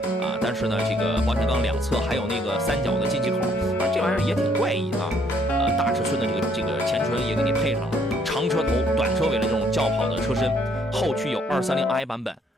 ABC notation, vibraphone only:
X:1
M:4/4
L:1/8
Q:1/4=160
K:D
V:1 name="Vibraphone"
c4 e d2 c- | c z B2 ^A c2 c- | c4 e d2 c- | c z B2 c ^e2 c- |
c4 e d2 c- | c z B2 A c2 c- | c4 e d c e | d2 =c d3 e2 |]